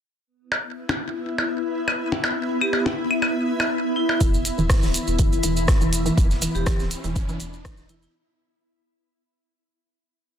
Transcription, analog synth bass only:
0, 0, Header, 1, 2, 480
1, 0, Start_track
1, 0, Tempo, 491803
1, 265, Time_signature, 4, 2, 24, 8
1, 10139, End_track
2, 0, Start_track
2, 0, Title_t, "Analog synth bass"
2, 0, Program_c, 0, 38
2, 4106, Note_on_c, 0, 28, 92
2, 4395, Note_off_c, 0, 28, 0
2, 4473, Note_on_c, 0, 28, 98
2, 4616, Note_off_c, 0, 28, 0
2, 4714, Note_on_c, 0, 26, 79
2, 4856, Note_off_c, 0, 26, 0
2, 4954, Note_on_c, 0, 28, 90
2, 5237, Note_off_c, 0, 28, 0
2, 5306, Note_on_c, 0, 28, 99
2, 5595, Note_off_c, 0, 28, 0
2, 5673, Note_on_c, 0, 28, 79
2, 5957, Note_off_c, 0, 28, 0
2, 6027, Note_on_c, 0, 28, 96
2, 6316, Note_off_c, 0, 28, 0
2, 6394, Note_on_c, 0, 28, 101
2, 6536, Note_off_c, 0, 28, 0
2, 6634, Note_on_c, 0, 26, 82
2, 6776, Note_off_c, 0, 26, 0
2, 6874, Note_on_c, 0, 28, 98
2, 7157, Note_off_c, 0, 28, 0
2, 7228, Note_on_c, 0, 28, 98
2, 7516, Note_off_c, 0, 28, 0
2, 7594, Note_on_c, 0, 28, 82
2, 7877, Note_off_c, 0, 28, 0
2, 10139, End_track
0, 0, End_of_file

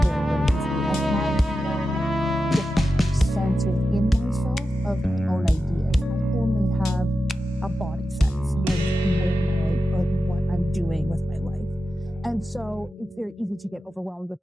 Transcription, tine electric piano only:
0, 0, Header, 1, 2, 480
1, 0, Start_track
1, 0, Key_signature, 3, "minor"
1, 0, Tempo, 909091
1, 255, Time_signature, 6, 3, 24, 8
1, 7566, End_track
2, 0, Start_track
2, 0, Title_t, "Tine electric piano"
2, 0, Program_c, 0, 4
2, 0, Control_c, 0, 64, 127
2, 0, Note_on_c, 0, 45, 72
2, 0, Note_on_c, 0, 55, 66
2, 0, Note_on_c, 0, 60, 67
2, 0, Note_on_c, 0, 71, 80
2, 221, Note_off_c, 0, 45, 0
2, 231, Note_off_c, 0, 55, 0
2, 231, Note_on_c, 0, 49, 71
2, 242, Note_off_c, 0, 60, 0
2, 251, Note_on_c, 0, 59, 61
2, 252, Note_off_c, 0, 71, 0
2, 261, Control_c, 0, 64, 0
2, 271, Note_on_c, 0, 52, 66
2, 292, Note_on_c, 0, 75, 74
2, 358, Control_c, 0, 64, 127
2, 1662, Note_off_c, 0, 49, 0
2, 1672, Note_off_c, 0, 59, 0
2, 1674, Note_on_c, 0, 47, 65
2, 1682, Note_off_c, 0, 52, 0
2, 1692, Note_off_c, 0, 75, 0
2, 1694, Note_on_c, 0, 57, 64
2, 1701, Control_c, 0, 64, 0
2, 1715, Note_on_c, 0, 62, 62
2, 1736, Note_on_c, 0, 73, 71
2, 1784, Control_c, 0, 64, 127
2, 3103, Note_off_c, 0, 47, 0
2, 3114, Note_off_c, 0, 57, 0
2, 3115, Note_on_c, 0, 47, 64
2, 3124, Note_off_c, 0, 62, 0
2, 3134, Note_off_c, 0, 73, 0
2, 3136, Note_on_c, 0, 57, 57
2, 3158, Note_on_c, 0, 62, 60
2, 3177, Note_on_c, 0, 73, 73
2, 4523, Note_on_c, 0, 54, 60
2, 4544, Note_off_c, 0, 47, 0
2, 4554, Note_off_c, 0, 57, 0
2, 4565, Note_off_c, 0, 62, 0
2, 4565, Note_on_c, 0, 66, 57
2, 4575, Note_off_c, 0, 73, 0
2, 4583, Control_c, 0, 64, 0
2, 4605, Note_on_c, 0, 69, 56
2, 4647, Note_on_c, 0, 73, 67
2, 4685, Control_c, 0, 64, 127
2, 6760, Note_off_c, 0, 54, 0
2, 6781, Note_off_c, 0, 66, 0
2, 6801, Note_off_c, 0, 69, 0
2, 6822, Note_off_c, 0, 73, 0
2, 7341, Control_c, 0, 64, 0
2, 7566, End_track
0, 0, End_of_file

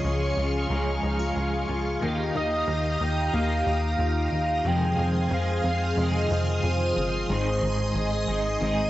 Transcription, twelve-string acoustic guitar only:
0, 0, Header, 1, 2, 480
1, 0, Start_track
1, 0, Tempo, 659341
1, 1471, Time_signature, 4, 2, 24, 8
1, 6478, End_track
2, 0, Start_track
2, 0, Title_t, "Twelve-string acoustic guitar"
2, 0, Program_c, 0, 25
2, 0, Note_on_c, 0, 49, 85
2, 0, Note_on_c, 0, 65, 60
2, 33, Note_on_c, 0, 68, 70
2, 268, Note_off_c, 0, 65, 0
2, 271, Note_on_c, 0, 65, 63
2, 744, Note_off_c, 0, 65, 0
2, 747, Note_on_c, 0, 63, 61
2, 867, Note_off_c, 0, 63, 0
2, 867, Note_on_c, 0, 65, 53
2, 977, Note_off_c, 0, 68, 0
2, 986, Note_on_c, 0, 68, 63
2, 1218, Note_off_c, 0, 65, 0
2, 1226, Note_on_c, 0, 65, 58
2, 1468, Note_off_c, 0, 49, 0
2, 1471, Note_on_c, 0, 51, 83
2, 1517, Note_off_c, 0, 68, 0
2, 1709, Note_off_c, 0, 65, 0
2, 1712, Note_on_c, 0, 63, 62
2, 1950, Note_on_c, 0, 65, 64
2, 2187, Note_off_c, 0, 63, 0
2, 2190, Note_on_c, 0, 63, 66
2, 2426, Note_on_c, 0, 58, 67
2, 2666, Note_off_c, 0, 63, 0
2, 2669, Note_on_c, 0, 63, 58
2, 2909, Note_off_c, 0, 65, 0
2, 2911, Note_on_c, 0, 65, 66
2, 3151, Note_off_c, 0, 63, 0
2, 3153, Note_on_c, 0, 63, 59
2, 3389, Note_on_c, 0, 41, 88
2, 3411, Note_off_c, 0, 51, 0
2, 3437, Note_off_c, 0, 58, 0
2, 3630, Note_off_c, 0, 63, 0
2, 3632, Note_on_c, 0, 60, 61
2, 3871, Note_off_c, 0, 65, 0
2, 3874, Note_on_c, 0, 65, 71
2, 4109, Note_off_c, 0, 60, 0
2, 4112, Note_on_c, 0, 60, 62
2, 4350, Note_on_c, 0, 56, 66
2, 4589, Note_off_c, 0, 60, 0
2, 4592, Note_on_c, 0, 60, 60
2, 4818, Note_off_c, 0, 65, 0
2, 4826, Note_on_c, 0, 65, 68
2, 5064, Note_off_c, 0, 60, 0
2, 5067, Note_on_c, 0, 60, 65
2, 5306, Note_off_c, 0, 41, 0
2, 5309, Note_on_c, 0, 44, 86
2, 5357, Note_off_c, 0, 65, 0
2, 5545, Note_off_c, 0, 60, 0
2, 5548, Note_on_c, 0, 63, 58
2, 5789, Note_on_c, 0, 68, 71
2, 6022, Note_off_c, 0, 63, 0
2, 6031, Note_on_c, 0, 63, 64
2, 6265, Note_off_c, 0, 56, 0
2, 6267, Note_on_c, 0, 60, 68
2, 6478, Note_off_c, 0, 44, 0
2, 6478, Note_off_c, 0, 60, 0
2, 6478, Note_off_c, 0, 63, 0
2, 6478, Note_off_c, 0, 68, 0
2, 6478, End_track
0, 0, End_of_file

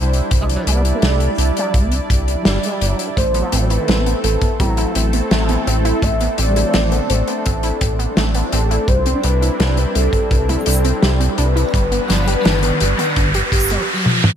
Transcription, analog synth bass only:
0, 0, Header, 1, 2, 480
1, 0, Start_track
1, 0, Key_signature, 0, "minor"
1, 0, Tempo, 714286
1, 210, Time_signature, 4, 2, 24, 8
1, 9634, End_track
2, 0, Start_track
2, 0, Title_t, "Analog synth bass"
2, 0, Program_c, 0, 38
2, 0, Note_on_c, 0, 36, 92
2, 143, Note_off_c, 0, 36, 0
2, 210, Note_on_c, 0, 36, 94
2, 384, Note_off_c, 0, 36, 0
2, 448, Note_on_c, 0, 36, 89
2, 623, Note_off_c, 0, 36, 0
2, 688, Note_on_c, 0, 36, 87
2, 863, Note_off_c, 0, 36, 0
2, 928, Note_on_c, 0, 36, 97
2, 1016, Note_off_c, 0, 36, 0
2, 1169, Note_on_c, 0, 36, 92
2, 1344, Note_off_c, 0, 36, 0
2, 1411, Note_on_c, 0, 36, 80
2, 1584, Note_off_c, 0, 36, 0
2, 1649, Note_on_c, 0, 31, 94
2, 1737, Note_off_c, 0, 31, 0
2, 1890, Note_on_c, 0, 31, 97
2, 1977, Note_off_c, 0, 31, 0
2, 2130, Note_on_c, 0, 33, 95
2, 2304, Note_off_c, 0, 33, 0
2, 2370, Note_on_c, 0, 33, 89
2, 2544, Note_off_c, 0, 33, 0
2, 2610, Note_on_c, 0, 33, 85
2, 2784, Note_off_c, 0, 33, 0
2, 2849, Note_on_c, 0, 33, 94
2, 2936, Note_off_c, 0, 33, 0
2, 3090, Note_on_c, 0, 33, 89
2, 3264, Note_off_c, 0, 33, 0
2, 3329, Note_on_c, 0, 33, 79
2, 3503, Note_off_c, 0, 33, 0
2, 3570, Note_on_c, 0, 33, 98
2, 3744, Note_off_c, 0, 33, 0
2, 3810, Note_on_c, 0, 33, 92
2, 3984, Note_off_c, 0, 33, 0
2, 4048, Note_on_c, 0, 33, 93
2, 4223, Note_off_c, 0, 33, 0
2, 4290, Note_on_c, 0, 33, 89
2, 4464, Note_off_c, 0, 33, 0
2, 4530, Note_on_c, 0, 33, 85
2, 4704, Note_off_c, 0, 33, 0
2, 4770, Note_on_c, 0, 33, 98
2, 4857, Note_off_c, 0, 33, 0
2, 5016, Note_on_c, 0, 33, 91
2, 5187, Note_off_c, 0, 33, 0
2, 5250, Note_on_c, 0, 33, 76
2, 5424, Note_off_c, 0, 33, 0
2, 5490, Note_on_c, 0, 33, 100
2, 5664, Note_off_c, 0, 33, 0
2, 5730, Note_on_c, 0, 33, 93
2, 5904, Note_off_c, 0, 33, 0
2, 5967, Note_on_c, 0, 36, 95
2, 6142, Note_off_c, 0, 36, 0
2, 6210, Note_on_c, 0, 36, 86
2, 6384, Note_off_c, 0, 36, 0
2, 6450, Note_on_c, 0, 36, 85
2, 6624, Note_off_c, 0, 36, 0
2, 6691, Note_on_c, 0, 36, 98
2, 6777, Note_off_c, 0, 36, 0
2, 6928, Note_on_c, 0, 36, 90
2, 7103, Note_off_c, 0, 36, 0
2, 7169, Note_on_c, 0, 36, 78
2, 7344, Note_off_c, 0, 36, 0
2, 7410, Note_on_c, 0, 36, 102
2, 7584, Note_off_c, 0, 36, 0
2, 7650, Note_on_c, 0, 36, 88
2, 7824, Note_off_c, 0, 36, 0
2, 7887, Note_on_c, 0, 31, 95
2, 8063, Note_off_c, 0, 31, 0
2, 8129, Note_on_c, 0, 31, 92
2, 8303, Note_off_c, 0, 31, 0
2, 8369, Note_on_c, 0, 31, 88
2, 8543, Note_off_c, 0, 31, 0
2, 8608, Note_on_c, 0, 31, 96
2, 8696, Note_off_c, 0, 31, 0
2, 8847, Note_on_c, 0, 31, 102
2, 9023, Note_off_c, 0, 31, 0
2, 9085, Note_on_c, 0, 31, 78
2, 9262, Note_off_c, 0, 31, 0
2, 9634, End_track
0, 0, End_of_file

